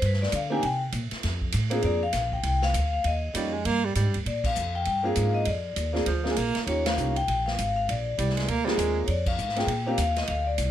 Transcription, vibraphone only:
0, 0, Header, 1, 2, 480
1, 0, Start_track
1, 0, Tempo, 301659
1, 1001, Time_signature, 4, 2, 24, 8
1, 17026, End_track
2, 0, Start_track
2, 0, Title_t, "Vibraphone"
2, 0, Program_c, 0, 11
2, 94, Note_on_c, 0, 71, 71
2, 351, Note_on_c, 0, 74, 90
2, 352, Note_off_c, 0, 71, 0
2, 524, Note_off_c, 0, 74, 0
2, 564, Note_on_c, 0, 77, 72
2, 827, Note_off_c, 0, 77, 0
2, 828, Note_on_c, 0, 80, 103
2, 1003, Note_off_c, 0, 80, 0
2, 1033, Note_on_c, 0, 79, 88
2, 1200, Note_off_c, 0, 79, 0
2, 2944, Note_on_c, 0, 74, 87
2, 3071, Note_off_c, 0, 74, 0
2, 3230, Note_on_c, 0, 77, 86
2, 3711, Note_on_c, 0, 79, 82
2, 3718, Note_off_c, 0, 77, 0
2, 3882, Note_off_c, 0, 79, 0
2, 3901, Note_on_c, 0, 79, 92
2, 4029, Note_off_c, 0, 79, 0
2, 4187, Note_on_c, 0, 77, 94
2, 4647, Note_off_c, 0, 77, 0
2, 4666, Note_on_c, 0, 77, 78
2, 4838, Note_off_c, 0, 77, 0
2, 4875, Note_on_c, 0, 75, 67
2, 5759, Note_off_c, 0, 75, 0
2, 6796, Note_on_c, 0, 74, 79
2, 6922, Note_off_c, 0, 74, 0
2, 7098, Note_on_c, 0, 77, 91
2, 7563, Note_on_c, 0, 79, 91
2, 7575, Note_off_c, 0, 77, 0
2, 7736, Note_off_c, 0, 79, 0
2, 7755, Note_on_c, 0, 79, 88
2, 7881, Note_off_c, 0, 79, 0
2, 8044, Note_on_c, 0, 77, 89
2, 8504, Note_on_c, 0, 75, 81
2, 8528, Note_off_c, 0, 77, 0
2, 8697, Note_off_c, 0, 75, 0
2, 8730, Note_on_c, 0, 74, 67
2, 9606, Note_off_c, 0, 74, 0
2, 10635, Note_on_c, 0, 73, 83
2, 10761, Note_off_c, 0, 73, 0
2, 10918, Note_on_c, 0, 77, 89
2, 11357, Note_off_c, 0, 77, 0
2, 11401, Note_on_c, 0, 79, 95
2, 11566, Note_off_c, 0, 79, 0
2, 11597, Note_on_c, 0, 79, 90
2, 11873, Note_on_c, 0, 77, 90
2, 11883, Note_off_c, 0, 79, 0
2, 12334, Note_off_c, 0, 77, 0
2, 12353, Note_on_c, 0, 77, 83
2, 12521, Note_off_c, 0, 77, 0
2, 12570, Note_on_c, 0, 74, 75
2, 13443, Note_off_c, 0, 74, 0
2, 14425, Note_on_c, 0, 73, 61
2, 14458, Note_off_c, 0, 73, 0
2, 14477, Note_on_c, 0, 74, 76
2, 14761, Note_off_c, 0, 74, 0
2, 14761, Note_on_c, 0, 77, 82
2, 15241, Note_off_c, 0, 77, 0
2, 15242, Note_on_c, 0, 79, 78
2, 15714, Note_on_c, 0, 77, 81
2, 15722, Note_off_c, 0, 79, 0
2, 15878, Note_off_c, 0, 77, 0
2, 15911, Note_on_c, 0, 77, 80
2, 16190, Note_on_c, 0, 75, 80
2, 16196, Note_off_c, 0, 77, 0
2, 16359, Note_on_c, 0, 77, 83
2, 16374, Note_off_c, 0, 75, 0
2, 16631, Note_off_c, 0, 77, 0
2, 16660, Note_on_c, 0, 74, 70
2, 17026, Note_off_c, 0, 74, 0
2, 17026, End_track
0, 0, End_of_file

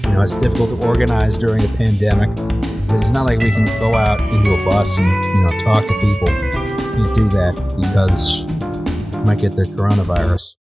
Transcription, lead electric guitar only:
0, 0, Header, 1, 2, 480
1, 0, Start_track
1, 0, Tempo, 519031
1, 45, Time_signature, 4, 2, 24, 8
1, 9588, End_track
2, 0, Start_track
2, 0, Title_t, "Lead electric guitar"
2, 0, Program_c, 0, 29
2, 3158, Note_on_c, 0, 76, 92
2, 3606, Note_off_c, 0, 76, 0
2, 3640, Note_on_c, 0, 74, 86
2, 4115, Note_off_c, 0, 74, 0
2, 4119, Note_on_c, 0, 73, 77
2, 4600, Note_on_c, 0, 71, 72
2, 4614, Note_off_c, 0, 73, 0
2, 5095, Note_off_c, 0, 71, 0
2, 5098, Note_on_c, 0, 69, 74
2, 5441, Note_off_c, 0, 69, 0
2, 5445, Note_on_c, 0, 73, 76
2, 5804, Note_off_c, 0, 73, 0
2, 5807, Note_on_c, 0, 72, 83
2, 5940, Note_off_c, 0, 72, 0
2, 5940, Note_on_c, 0, 71, 73
2, 6054, Note_off_c, 0, 71, 0
2, 6069, Note_on_c, 0, 67, 61
2, 6980, Note_off_c, 0, 67, 0
2, 9588, End_track
0, 0, End_of_file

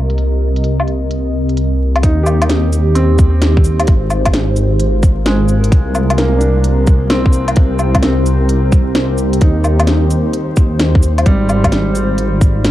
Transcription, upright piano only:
0, 0, Header, 1, 2, 480
1, 0, Start_track
1, 0, Key_signature, -3, "minor"
1, 0, Tempo, 461538
1, 190, Time_signature, 4, 2, 24, 8
1, 13209, End_track
2, 0, Start_track
2, 0, Title_t, "Upright piano"
2, 0, Program_c, 0, 0
2, 2118, Note_on_c, 0, 63, 62
2, 2287, Control_c, 0, 64, 127
2, 2322, Note_on_c, 0, 67, 54
2, 2862, Note_off_c, 0, 63, 0
2, 3010, Note_off_c, 0, 67, 0
2, 3069, Note_on_c, 0, 60, 72
2, 3818, Note_off_c, 0, 60, 0
2, 4046, Control_c, 0, 64, 0
2, 4193, Control_c, 0, 64, 127
2, 5468, Note_on_c, 0, 56, 60
2, 5966, Control_c, 0, 64, 0
2, 6142, Control_c, 0, 64, 127
2, 6147, Note_off_c, 0, 56, 0
2, 6425, Note_on_c, 0, 58, 77
2, 6636, Note_on_c, 0, 62, 57
2, 7176, Note_off_c, 0, 58, 0
2, 7327, Note_off_c, 0, 62, 0
2, 7383, Note_on_c, 0, 60, 75
2, 8135, Note_off_c, 0, 60, 0
2, 8350, Note_on_c, 0, 60, 56
2, 9098, Note_off_c, 0, 60, 0
2, 9796, Note_on_c, 0, 63, 59
2, 9802, Control_c, 0, 64, 0
2, 9972, Control_c, 0, 64, 127
2, 10541, Note_off_c, 0, 63, 0
2, 11712, Note_on_c, 0, 55, 78
2, 11724, Control_c, 0, 64, 0
2, 11925, Control_c, 0, 64, 127
2, 12459, Note_off_c, 0, 55, 0
2, 13209, End_track
0, 0, End_of_file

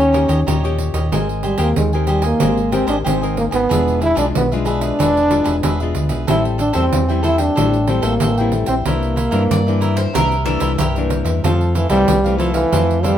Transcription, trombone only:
0, 0, Header, 1, 2, 480
1, 0, Start_track
1, 0, Tempo, 644468
1, 841, Time_signature, 4, 2, 24, 8
1, 9811, End_track
2, 0, Start_track
2, 0, Title_t, "Trombone"
2, 0, Program_c, 0, 57
2, 0, Note_on_c, 0, 61, 113
2, 572, Note_off_c, 0, 61, 0
2, 840, Note_on_c, 0, 56, 79
2, 949, Note_off_c, 0, 56, 0
2, 1081, Note_on_c, 0, 55, 81
2, 1189, Note_off_c, 0, 55, 0
2, 1193, Note_on_c, 0, 58, 84
2, 1309, Note_off_c, 0, 58, 0
2, 1326, Note_on_c, 0, 56, 82
2, 1433, Note_off_c, 0, 56, 0
2, 1560, Note_on_c, 0, 55, 82
2, 1673, Note_off_c, 0, 55, 0
2, 1679, Note_on_c, 0, 58, 99
2, 2015, Note_off_c, 0, 58, 0
2, 2044, Note_on_c, 0, 60, 96
2, 2151, Note_off_c, 0, 60, 0
2, 2156, Note_on_c, 0, 62, 87
2, 2211, Note_off_c, 0, 62, 0
2, 2289, Note_on_c, 0, 60, 90
2, 2509, Note_off_c, 0, 60, 0
2, 2520, Note_on_c, 0, 58, 87
2, 2574, Note_off_c, 0, 58, 0
2, 2634, Note_on_c, 0, 59, 100
2, 2973, Note_off_c, 0, 59, 0
2, 3004, Note_on_c, 0, 64, 107
2, 3115, Note_off_c, 0, 64, 0
2, 3118, Note_on_c, 0, 62, 90
2, 3173, Note_off_c, 0, 62, 0
2, 3257, Note_on_c, 0, 59, 88
2, 3362, Note_off_c, 0, 59, 0
2, 3490, Note_on_c, 0, 62, 109
2, 4417, Note_off_c, 0, 62, 0
2, 4688, Note_on_c, 0, 64, 93
2, 4795, Note_off_c, 0, 64, 0
2, 4917, Note_on_c, 0, 62, 96
2, 5026, Note_off_c, 0, 62, 0
2, 5031, Note_on_c, 0, 60, 98
2, 5371, Note_off_c, 0, 60, 0
2, 5399, Note_on_c, 0, 64, 100
2, 5508, Note_on_c, 0, 62, 103
2, 5519, Note_off_c, 0, 64, 0
2, 5880, Note_on_c, 0, 60, 90
2, 5891, Note_off_c, 0, 62, 0
2, 5999, Note_on_c, 0, 58, 94
2, 6010, Note_off_c, 0, 60, 0
2, 6357, Note_on_c, 0, 57, 80
2, 6368, Note_off_c, 0, 58, 0
2, 6468, Note_off_c, 0, 57, 0
2, 6472, Note_on_c, 0, 60, 90
2, 6528, Note_off_c, 0, 60, 0
2, 6598, Note_on_c, 0, 58, 88
2, 7531, Note_off_c, 0, 58, 0
2, 8517, Note_on_c, 0, 53, 103
2, 8757, Note_on_c, 0, 52, 102
2, 8769, Note_off_c, 0, 53, 0
2, 8859, Note_off_c, 0, 52, 0
2, 8864, Note_on_c, 0, 55, 114
2, 9207, Note_off_c, 0, 55, 0
2, 9224, Note_on_c, 0, 53, 97
2, 9336, Note_off_c, 0, 53, 0
2, 9341, Note_on_c, 0, 52, 105
2, 9716, Note_on_c, 0, 55, 116
2, 9727, Note_off_c, 0, 52, 0
2, 9811, Note_off_c, 0, 55, 0
2, 9811, End_track
0, 0, End_of_file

